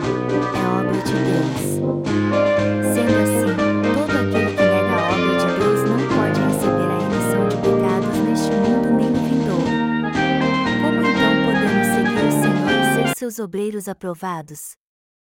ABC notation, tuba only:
X:1
M:2/4
L:1/8
Q:1/4=119
K:Eb
V:1 name="Tuba" clef=bass
=B,,,2 B,,,2 | C,,2 G,,,2 | A,,2 A,,2 | A,,2 A,,2 |
G,,2 G,,2 | F,,2 C,,2 | A,,,2 A,,,2 | B,,,2 B,,,2 |
E,,2 E,,2 | E,,2 E,,2 | E,,2 B,,,2 | E,,2 B,,,2 |
D,,2 D,,2 |]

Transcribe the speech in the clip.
É obra de Deus. Sendo assim, todo aquele que nega a obra de Deus não pode receber a remissão de pecados neste mundo nem no vindouro. Como então podemos seguir o Senhor e ser seus obreiros aprovados?